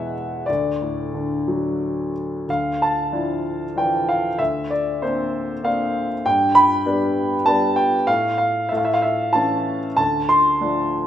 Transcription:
0.00 0.45 E2 soft
0.00 0.13 B2 soft
0.00 0.45 E3 soft
0.00 0.46 G#3 soft
0.00 0.50 E5 medium
0.00 0.50 F#5 medium
0.00 0.50 G#5 medium
0.46 2.45 D2 soft
0.46 2.11 D5 medium
0.82 2.12 A2 soft
1.14 2.45 D3 soft
1.48 2.46 F#3 soft
2.48 4.36 D2 soft
2.48 2.82 F5 medium
2.82 3.74 A5 medium
3.12 3.64 F3 soft
3.12 3.64 D4 soft
3.12 3.64 E4 soft
3.76 4.27 E3 soft
3.76 4.26 F3 soft
3.76 4.27 D4 soft
3.76 4.07 G5 medium
4.09 4.41 F5 medium
4.39 6.21 D2 soft
4.39 4.71 E5 medium
4.70 5.03 D5 medium
5.02 5.52 A#3 soft
5.02 5.52 C4 soft
5.02 5.52 D4 soft
5.02 5.66 C5 medium
5.63 6.12 A#3 soft
5.63 6.13 C4 soft
5.63 6.13 D4 soft
5.63 6.07 F5 medium
6.25 8.04 G2 medium
6.25 6.57 G5 medium
6.55 7.49 B5 medium
6.86 7.34 G3 soft
6.86 7.35 B3 soft
6.86 7.35 D4 soft
7.46 7.95 G3 soft
7.46 7.96 B3 soft
7.46 7.96 D4 soft
7.46 7.74 A5 medium
7.76 8.08 G5 medium
8.07 8.69 A2 medium
8.07 8.36 F5 medium
8.38 8.71 F5 medium
8.69 9.95 A2 medium
8.69 8.78 E5 medium
8.77 8.86 F5 medium
8.85 8.94 E5 medium
8.94 9.02 F5 medium
9.02 9.32 E5 medium
9.33 9.86 E3 soft
9.33 9.86 A3 soft
9.33 9.86 C#4 soft
9.33 9.78 A5 medium
9.97 11.07 D2 soft
9.97 10.30 A5 medium
10.29 11.07 C6 medium
10.61 11.07 F3 soft
10.61 11.07 A3 soft
10.61 11.07 D4 soft

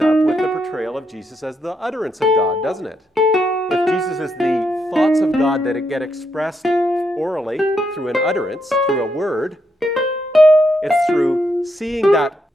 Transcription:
0.01 0.29 D#4 medium
0.28 0.37 F4 medium
0.38 1.44 F#4 medium
2.22 2.73 A4 loud
3.17 3.33 A4 medium
3.34 3.71 F#4 loud
3.71 3.87 F4 medium
3.87 4.38 F#4 medium
4.40 4.93 F4 medium
4.96 5.33 D#4 medium
5.34 6.42 C#4 medium
6.65 7.16 F4 loud
7.59 7.76 G4 medium
7.78 8.16 G#4 medium
8.15 8.71 C5 medium
8.72 8.88 C#5 medium
8.89 9.39 G#4 medium
9.82 9.99 A#4 medium
9.96 10.35 C5 loud
10.35 10.87 D#5 medium
10.90 11.08 F5 medium
11.09 11.60 F4 medium
12.03 12.30 G#4 medium

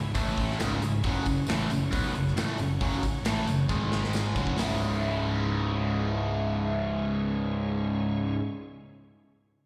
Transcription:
0.00 0.13 C#1 medium
0.00 0.10 C#2 medium
0.00 0.11 G#2 medium
0.00 0.12 C#4 medium
0.00 0.11 E4 medium
0.00 0.12 G#4 medium
0.00 0.12 E5 medium
0.14 0.56 A1 medium
0.14 0.58 A2 medium
0.14 0.59 E3 loud
0.14 0.59 A3 loud
0.14 0.57 E4 medium
0.14 0.58 A4 medium
0.14 0.57 E5 medium
0.14 kick loud
0.14 open hi-hat medium
0.14 tambourine medium
0.38 kick medium
0.38 open hi-hat medium
0.50 snare soft
0.57 0.80 C#1 loud
0.57 0.81 C#2 medium
0.57 0.81 G#2 medium
0.57 0.81 C#3 loud
0.57 1.02 C#4 medium
0.57 1.02 E4 medium
0.57 1.02 G#4 medium
0.57 1.03 E5 medium
0.57 snare loud
0.57 open hi-hat medium
0.57 tambourine loud
0.81 1.02 C#1 medium
0.81 0.99 C#2 medium
0.81 1.00 G#2 medium
0.81 open hi-hat medium
0.81 tambourine medium
1.02 1.24 F#1 loud
1.02 1.25 F#2 loud
1.02 1.25 C#3 loud
1.02 1.26 F#3 loud
1.02 3.66 C#4 medium
1.02 3.67 F#4 medium
1.02 3.66 C#5 medium
1.02 kick loud
1.02 open hi-hat medium
1.26 1.46 F#1 medium
1.26 1.44 F#2 medium
1.26 1.44 C#3 medium
1.26 kick medium
1.26 open hi-hat medium
1.26 tambourine medium
1.46 1.68 A1 loud
1.46 1.69 A2 medium
1.46 1.69 E3 loud
1.46 1.70 A3 loud
1.46 snare loud
1.46 open hi-hat medium
1.46 tambourine medium
1.69 1.90 F#1 medium
1.69 1.87 F#2 medium
1.69 1.87 C#3 medium
1.69 open hi-hat medium
1.69 tambourine medium
1.91 2.13 B1 medium
1.91 2.13 B2 medium
1.91 2.13 F#3 loud
1.91 2.13 B3 loud
1.91 kick loud
1.91 open hi-hat loud
1.91 tambourine medium
2.13 2.34 F#1 medium
2.13 2.32 F#2 medium
2.13 2.32 C#3 medium
2.13 open hi-hat medium
2.28 snare soft
2.36 2.57 A1 loud
2.36 2.58 A2 medium
2.36 2.59 E3 medium
2.36 2.58 A3 medium
2.36 snare loud
2.36 open hi-hat medium
2.36 tambourine medium
2.58 2.79 F#1 medium
2.58 2.77 F#2 medium
2.58 2.77 C#3 medium
2.58 open hi-hat medium
2.58 tambourine medium
2.81 3.01 F#1 loud
2.81 3.02 F#2 loud
2.81 3.02 C#3 loud
2.81 3.03 F#3 loud
2.81 kick loud
2.81 open hi-hat medium
3.03 muted picked electric bass stroke soft
3.03 muted distorted electric guitar stroke medium
3.03 muted overdriven electric guitar stroke medium
3.03 kick medium
3.03 open hi-hat medium
3.03 tambourine medium
3.23 3.45 A1 medium
3.23 3.47 A2 medium
3.23 3.47 E3 loud
3.23 snare loud
3.23 open hi-hat medium
3.23 tambourine loud
3.28 3.48 A3 loud
3.46 3.67 F#1 medium
3.46 3.65 F#2 medium
3.46 3.65 C#3 medium
3.46 open hi-hat medium
3.46 tambourine medium
3.69 4.32 G#1 medium
3.69 4.35 G#2 medium
3.69 4.36 D#3 medium
3.69 4.36 G#3 medium
3.69 4.36 D#4 medium
3.69 4.35 G#4 medium
3.69 4.36 D#5 medium
3.69 kick loud
3.69 tambourine medium
3.92 snare medium
3.92 tambourine soft
4.04 snare medium
4.13 snare medium
4.13 tambourine medium
4.35 4.56 F#1 medium
4.35 4.56 F#2 medium
4.35 4.58 C#3 medium
4.35 4.58 F#3 loud
4.35 kick loud
4.35 tambourine medium
4.47 kick medium
4.57 8.35 C#1 loud
4.57 8.38 C#2 medium
4.57 8.40 G#2 loud
4.57 8.41 C#3 loud
4.57 8.37 G#3 medium
4.57 8.42 G#3 loud
4.57 8.37 C#4 medium
4.57 8.37 E4 medium
4.57 8.37 C#5 medium
4.57 snare loud
4.57 open hi-hat medium
4.57 tambourine medium
4.61 8.43 E4 loud

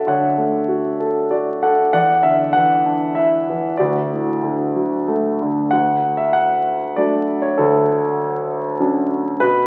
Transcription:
0.00 0.07 D3 soft
0.00 0.38 A3 soft
0.00 0.68 F#4 soft
0.00 1.00 A4 soft
0.00 0.09 C#5 soft
0.00 1.31 D5 medium
0.00 1.94 E5 medium
0.00 0.08 F#5 medium
0.07 1.87 D3 medium
0.07 0.96 C#5 soft
0.07 0.96 F#5 medium
0.38 1.57 A3 soft
0.68 1.29 F#4 soft
1.00 1.61 A4 soft
1.31 1.90 F#4 soft
1.31 1.59 D5 medium
1.63 1.92 A4 soft
1.63 1.90 F#5 medium
1.93 3.76 E2 medium
1.93 2.81 D5 medium
1.93 2.24 F#5 medium
2.23 3.44 D3 soft
2.23 2.54 E5 medium
2.53 3.48 E3 soft
2.53 3.17 F#5 medium
2.86 3.77 D4 soft
3.15 3.78 E4 soft
3.15 3.74 E5 medium
3.50 3.79 E3 soft
3.77 5.69 D2 medium
3.77 5.04 F#4 soft
3.77 5.03 D5 medium
4.12 5.38 A2 soft
4.43 5.40 D3 soft
4.76 5.70 F#3 soft
5.08 5.71 A3 soft
5.42 5.72 D3 soft
5.71 7.55 D2 soft
5.71 6.15 F#5 medium
6.17 6.34 E5 medium
6.33 6.98 F#5 medium
6.96 7.57 F#3 soft
6.96 7.57 A3 soft
6.96 7.57 D4 soft
6.96 7.44 D5 medium
7.42 7.58 C#5 medium
7.58 9.38 D2 medium
7.58 8.45 A4 medium
8.80 9.40 F#3 soft
8.80 9.40 C#4 soft
8.80 9.40 D4 soft
9.40 9.66 B2 medium
9.40 9.66 B4 medium

